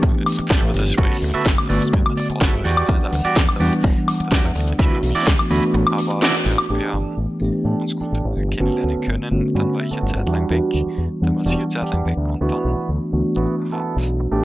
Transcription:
Already playing: E3 A3 B3 D4 G4
0.02 A2, muted clean electric guitar stroke, kick, closed hi-hat
0.15 muted clean electric guitar stroke
0.26 open hi-hat, high woodblock
0.38 muted clean electric guitar stroke, muted fingered electric bass stroke, closed hi-hat
0.50 A1 G4 A4 E5, kick, snare, closed hi-hat
0.62 A1
0.74 G1, muted clean electric guitar stroke, open hi-hat
0.86 closed hi-hat
0.97 G1 D3 A3 F#4 A4 B4 C#5, kick, closed hi-hat
1.22 D2, open hi-hat
1.34 F#4 A4 B4 E5, muted fingered electric bass stroke, closed hi-hat
1.46 G1, kick, snare, closed hi-hat
1.58 high woodblock
1.69 G1 D3 A3 B3 F#4 A4 B4 D5, open hi-hat
1.82 closed hi-hat
1.93 G2, muted clean electric guitar stroke, kick, closed hi-hat
2.06 muted clean electric guitar stroke, high woodblock
2.17 D5, open hi-hat
2.30 muted fingered electric bass stroke, muted clean electric guitar stroke, closed hi-hat
2.41 G1 F#4 A4 B4 C#5 E5, kick, snare, closed hi-hat
2.53 G1
2.64 E2 F#4 G4 D5 F#5, open hi-hat
2.77 closed hi-hat, high woodblock
2.88 E2 E3 G3 B3 D4 F#5, kick, closed hi-hat
3.12 D2, open hi-hat
3.25 F#4 G4 D5, muted fingered electric bass stroke, closed hi-hat
3.36 E2, kick, snare, closed hi-hat
3.49 high woodblock
3.59 E2 E3 G3 B3 D4 F#4 G4 D5 F#5, open hi-hat
3.73 closed hi-hat
3.84 E1, muted clean electric guitar stroke, kick, closed hi-hat
3.96 muted clean electric guitar stroke
4.08 open hi-hat, high woodblock
4.20 muted clean electric guitar stroke, muted fingered electric bass stroke, closed hi-hat
4.31 E2 F#4 G4 D5, kick, snare, closed hi-hat
4.44 E2
4.55 D2, muted clean electric guitar stroke, open hi-hat
4.68 closed hi-hat
4.79 D2 E3 A3 B3 E4 F#4 B4, kick, closed hi-hat
5.03 B1, open hi-hat
5.15 E4 F#4 D5, closed hi-hat
5.27 D2, kick, snare, closed hi-hat
5.39 high woodblock
5.50 D2 E3 A3 B3 D4 E4 F#4 B4, open hi-hat
5.63 closed hi-hat
5.74 A1, muted clean electric guitar stroke, closed hi-hat
5.87 muted clean electric guitar stroke, high woodblock
5.98 open hi-hat
6.10 muted clean electric guitar stroke, closed hi-hat
6.22 E4 F#4 D5, snare, closed hi-hat
6.46 A1, muted clean electric guitar stroke, open hi-hat
6.58 closed hi-hat, high woodblock
6.69 A1 E3 A3 B3 D4 G4 A4
6.93 G1
7.17 A1
7.40 A1 E3 A3 B3 D4 G4
7.65 A2 D4 G4 A4
8.01 D4 G4 A4, muted fingered electric bass stroke
8.12 A1
8.25 A1
8.36 G1
8.49 muted clean electric guitar stroke
8.59 G1 D3 A3 B3 C#4 F#4 A4
8.84 D2
8.96 muted fingered electric bass stroke
9.07 G1
9.31 G1 D3 A3 B3 C#4 F#4
9.55 G2 B3 C#4 F#4 B4
9.79 E5
9.91 B3 C#4 F#4 A4, muted fingered electric bass stroke
10.03 G1 F#5
10.15 G1
10.27 E2 G3 D4 F#4
10.50 E2 E3 G3 B3 D4 F#4
10.74 D2
10.98 E2
11.21 E2 E3 G3 B3 D4 F#5
11.46 E1 G3 D4 F#4
11.82 G3 D4 G4, muted fingered electric bass stroke
11.93 E2
12.06 E2
12.17 D2
12.30 muted clean electric guitar stroke
12.40 D2 E3 A3 B3 D4 E4 F#4
12.65 B1
12.89 D2
13.12 D2 E3 A3 B3 D4 F#4
13.36 A1 B3 E4 F#4
13.72 B3 E4 A4
13.96 B1
14.20 muted clean electric guitar stroke
14.31 A1 E3 A3 B3 D4 G4

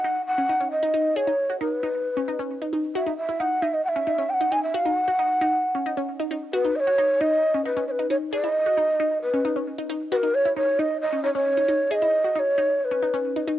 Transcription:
Already playing: F#5
0.04 D#4
0.27 F#5
0.38 C#4
0.49 D#4
0.60 C#4
0.71 D#5
0.83 D#4
0.94 D#4
1.16 G#4 C#5
1.27 D#4
1.50 F#4
1.61 D#4 A#4
1.74 B4
1.83 D#4
2.17 C#4
2.28 D#4
2.39 C#4
2.62 D#4
2.73 D#4
2.95 F#4 E5
3.06 D#4
3.18 E5
3.29 E4
3.40 D#4 F#5
3.62 D#4 E5
3.74 D#5
3.85 E5 F#5
3.96 C#4
4.07 D#4
4.18 C#4
4.30 G5
4.34 F#5
4.41 D#4
4.52 D#4 G#5
4.63 E5
4.74 F#4 F5
4.86 D#4
4.90 F#5
5.08 F#4
5.19 D#4
5.41 D#4
5.75 C#4
5.86 D#4
5.97 C#4
6.20 D#4
6.31 D#4
6.53 F#4 B4
6.65 D#4
6.76 C#5 D#5
6.87 F#4
6.98 D#4
7.21 D#4 D#5
7.54 C#4
7.65 D#4 B4
7.77 C#4
7.88 B4 C#5
7.99 D#4
8.10 D#4 C#5
8.33 G#4 D5
8.44 E4
8.48 D#5
8.66 F#4
8.77 D#4
9.00 D#4
9.22 B4
9.33 C#4
9.45 D#4
9.56 C#4
9.78 D#4
9.89 D#4
10.12 F#4 B4
10.16 A#4
10.23 D#4
10.34 C#5
10.45 E4
10.56 D#4 C#5
10.79 D#4 D#5
11.01 D#5
11.12 C#4
11.24 D#4 C#5
11.35 C#4 C#5
11.57 D#4
11.68 D#4
11.91 G#4 D#5 E5
12.02 E4
12.24 F#4
12.36 D#4 C#5 D#5
12.58 D#4
12.80 C#5
12.85 B4
12.92 C#4
13.03 D#4
13.14 C#4
13.36 D#4
13.48 D#4

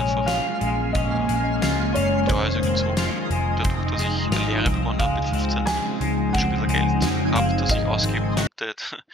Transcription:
Already playing: A#1 G#3 A#3 C#4 C#5 F5
0.17 G#5
0.26 F4 F5, snare, closed hi-hat, tambourine
0.61 A#1 G#3, closed hi-hat
0.93 A#1 C#4 D#5, kick, closed hi-hat
1.28 A#1 G#3 G#5, closed hi-hat
1.52 C6
1.62 C#2 F4, snare, closed hi-hat, tambourine
1.94 F#1 C#4 C#5, closed hi-hat
2.27 F1 D#3 F3 D#4 C5, kick, closed hi-hat
2.63 F1 C4 D#5, closed hi-hat
2.97 F4, snare, closed hi-hat, tambourine
3.30 F1 G#3, closed hi-hat
3.64 F1 C4, kick, closed hi-hat
3.98 F1 G#3, closed hi-hat
4.31 G#1 F4, snare, closed hi-hat, tambourine
4.66 C2 C4, kick, closed hi-hat
4.99 C#2 C#3 F3 G#3 C4 D#4 F5, kick, closed hi-hat
5.32 C#2 C4, closed hi-hat
5.66 G#5, snare, closed hi-hat, tambourine
6.00 C#2 G#3 G#5, closed hi-hat
6.33 C#2 C4 F#5, kick, closed hi-hat
6.68 C#2 G#3, closed hi-hat
7.01 F2, snare, closed hi-hat, tambourine
7.35 F#1 C4 F5, closed hi-hat
7.69 G#1 D#3 F#3 D#5 C6, kick, closed hi-hat
8.02 G#1 C4 D#6, closed hi-hat
8.37 F#4, snare, closed hi-hat, tambourine

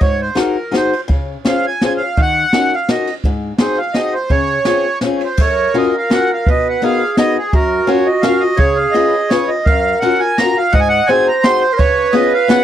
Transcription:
0.01 G#2 C#5, kick, ride
0.22 C5
0.35 D#4 F#4 G#4 A#4 C5, snare, ride
0.71 D#4 F#4 G#4 C5, snare, ride
0.77 C5
0.93 ride
1.08 C#3, kick, ride
1.45 C#4 F4 G#4 C5 F5, snare, ride
1.67 G#5
1.81 C#4 F4 G#4 C5 G#5, snare, ride
1.97 F5
2.17 D#3, kick, ride
2.22 F#5
2.53 C#4 D#4 F#4 A#4, snare, ride
2.74 F5
2.88 C#4 D#4 F#4 A#4 D#5, snare, ride
3.07 ride
3.23 G#2, kick, ride
3.58 C4 D#4 F#4 G#4 C5, snare, ride
3.78 F5
3.93 C4 D#4 F#4 G#4 D#5, snare, ride
4.14 C5
4.29 C#3 C#5, kick, ride
4.65 C4 C#4 F4 G#4, snare, ride
5.01 C4 C#4 F4 G#4, snare, ride
5.17 C#5, ride
5.25 C5
5.37 F#2 A#4 C#5, kick, crash
5.74 C#4 F4 F#4 A#4 D#5, ride
5.98 F5
6.10 C#4 F4 F#4 A#4 F#5, snare, ride
6.33 F5
6.46 B2 B4, kick, ride
6.50 D#5
6.69 F#5
6.82 B3 D#4 F#4 G#4 A#4 F5, ride
7.17 B3 D#4 F#4 A#4 D#5, snare, ride
7.38 G#4
7.53 F#2 F#4 A#4, kick, ride
7.87 C#4 F4 F#4 A#4 C#5, ride
8.06 D#5
8.22 C#4 F4 F#4 A#4 F5, snare, ride
8.40 D#5
8.57 C#3 G#4 C#5, kick, ride
8.76 F5
8.91 C#4 F4 G#4 B4 D#5, ride
9.29 C#4 F4 G#4 B4 C#5, snare, ride
9.48 D#5
9.65 F#2 A#4 F5, kick, ride
10.00 C#4 F4 F#4 A#4 F#5, ride
10.19 G#5
10.38 C#4 F4 F#4 A#4 A#5, snare, ride
10.57 F5
10.72 G#2 D#5 F#5, kick, ride
10.80 G#5
10.89 F#5
11.07 C4 D#4 F#4 G#4 C5 G#5, ride
11.28 A#5
11.43 C4 D#4 F#4 G#4 C6, snare, ride
11.61 C5
11.73 A#4
11.78 C#3 B4 C#5, kick, ride
12.12 B3 C#4 F4 G#4 D#5, ride
12.34 F5
12.48 B3 C#4 F4 G#4 F#5, snare, ride

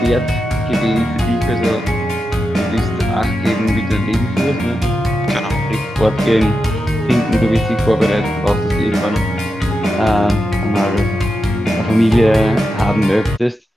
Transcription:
Already playing: D#3 D#4 F#4
0.05 D#2 D#4, kick, closed hi-hat
0.28 F#4, kick, closed hi-hat
0.51 D#2 A#3, kick, closed hi-hat
0.73 C#2 F#4, snare, closed hi-hat
0.96 D#2 A#3, closed hi-hat
1.19 F2 G#3 F4, kick, closed hi-hat
1.41 F2 C#4, kick, closed hi-hat
1.63 F4, snare, closed hi-hat
1.86 F2 C#4 G#4, kick, closed hi-hat
2.10 F4, closed hi-hat
2.32 F2 G#3, kick, closed hi-hat
2.55 F4, snare, closed hi-hat
2.77 F2 G#3 F#4, kick, closed hi-hat
3.00 F#2 A#3 F4, kick, closed hi-hat
3.23 F#2 C#4, kick, closed hi-hat
3.45 F4, snare, closed hi-hat
3.67 F#2 C#4, kick, closed hi-hat
3.91 F4, kick, closed hi-hat
4.13 F#2 A#3, kick, closed hi-hat
4.37 F4, snare, closed hi-hat
4.60 F2 A#3, closed hi-hat
4.82 C#2 F3 F4, kick, closed hi-hat
5.05 C#2 C#4, kick, closed hi-hat
5.28 F4, snare, closed hi-hat
5.50 C#2 C#4 A#4, kick, closed hi-hat
5.73 F4, closed hi-hat
5.96 C#2 G#3, kick, closed hi-hat
6.18 F4, snare, closed hi-hat
6.41 C#2 G#3 G#4, kick, closed hi-hat
6.64 D#2 D#3 A#4, kick, closed hi-hat
6.87 D#2 D#4, kick, closed hi-hat
7.09 F#4, snare, closed hi-hat
7.32 D#2 D#4 C5, kick, closed hi-hat
7.55 F#4, kick, closed hi-hat
7.79 D#2 A#3, kick, closed hi-hat
8.01 C#2 F#4, snare, closed hi-hat
8.23 D#2 A#3 A#4, closed hi-hat
8.46 F2 G#3 G#4, kick, closed hi-hat
8.70 F2 C#4, kick, closed hi-hat
8.92 F4, snare, closed hi-hat
9.14 F2 C#4 A#4, kick, closed hi-hat
9.38 F4, closed hi-hat
9.60 F2 G#3, kick, closed hi-hat
9.71 G#4
9.82 F4 F#4, snare, closed hi-hat
10.03 G#3 F4, kick
10.07 F2, closed hi-hat
10.29 F#2 F3, kick, closed hi-hat
10.52 F#2 C#4, kick, closed hi-hat
10.75 F4, snare, closed hi-hat
10.97 F#2 C#4, kick, closed hi-hat
11.20 F4, kick, closed hi-hat
11.43 F#2 A#3, kick, closed hi-hat
11.66 F2 F4, snare, closed hi-hat
11.89 F#2 A#3, open hi-hat
12.11 C#2 F3 G#4, kick, closed hi-hat
12.34 C#2 C#4, kick, closed hi-hat
12.57 F4, snare, closed hi-hat
12.79 C#2 C#4 A#4, kick, closed hi-hat
13.02 F4, closed hi-hat
13.26 C#2 G#3, kick, closed hi-hat

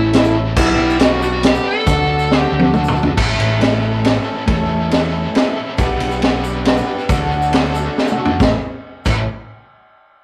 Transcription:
Already playing: A1 A2 A3 C#4 E4 A4
0.13 A3 C#4 E4 A4, snare, closed hi-hat
0.24 shaker
0.35 A2 A3 C#4 E4 A4
0.55 B1 G3 B3 D4 E4 G4 B4, kick, crash, shaker
0.78 B1 D4 G4 B4
0.90 shaker
0.99 B3 D4 F#4 G4 B4, snare, closed hi-hat
1.22 B3 D4 F#4 G4 B4, shaker
1.43 B3 D4 G4 B4, snare, closed hi-hat
1.48 G4
1.55 shaker
1.64 B3 D4 G4 A4 B4
1.84 D2 D3 F#3 A3 D4 F#4, kick, closed hi-hat, shaker
1.89 A4
2.08 D4 F#4 A4
2.19 shaker
2.29 D3 D4 F#4 A4, snare
2.40 G4
2.51 D2 D3 D4 F#4 A4
2.59 high tom
2.73 D3 D4 F#4 A4, mid tom, shaker
2.84 shaker
2.88 mid tom
2.94 D3 D4 F#4 A4, shaker
3.03 floor tom
3.15 A1 A2 E3 A3 C#4 E4 A4, kick, crash
3.38 A1 C#4 E4 A4, ride
3.60 A2 A3 C#4 E4 A4, snare, ride
3.82 C#4 E4 A4
4.03 A3 C#4 E4 A4, snare, ride
4.24 C#4 E4 A4
4.46 E2 A2 A3 C#4 E4 A4, kick, ride
4.69 C#4 E4 A4
4.90 A2 A3 C#4 E4 A4, snare, ride
5.13 C#4 E4 A4
5.34 A3 C#4 E4 A4, snare, ride
5.56 C#4 E4 A4
5.77 B1 G3 B3 D4 G4 B4, kick, ride, shaker
6.00 B1 D4 G4 B4, ride
6.11 shaker
6.21 B3 D4 G4 B4, snare, ride
6.44 D4 G4 B4, shaker
6.65 B3 D4 G4 B4, snare, ride, shaker
6.77 shaker
6.86 D4 G4 B4
6.99 shaker
7.07 D2 D3 F#3 A3 D4 F#4 A4, kick, ride, shaker
7.31 D4 F#4 A4, shaker
7.42 shaker
7.52 D3 D4 F#4 A4, snare, ride
7.64 shaker
7.74 D4 F#4 A4, shaker
7.96 D3 D4 F#4 A4, snare
8.07 shaker
8.12 mid tom
8.18 D4 F#4 A4
8.25 floor tom
8.39 A1 A2 E3 A3 C#4 E4 A4, kick, snare, shaker
9.05 A1 A2 E3 A3 C#4 E4 A4, kick, crash, shaker

